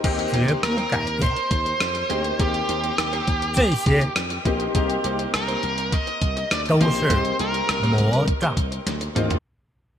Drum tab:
CC |x---------------|----------------|----------------|----------------|
HH |xxxxxxxxxxxxxxxx|xxxxxxxxxxxxxxxx|xxxxxxxxxxxxxxxx|xxxxxxxxxxxxxxxx|
SD |----r-------r---|----r-------r---|----r-------r---|----r-------o---|
T2 |----------------|----------------|----------------|--------------o-|
FT |----------------|----------------|----------------|---------------o|
BD |o-------o-o-----|o-----o-o-o---o-|o-------o-o-----|o-------o-o-----|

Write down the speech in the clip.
绝不改变。这些都是魔障。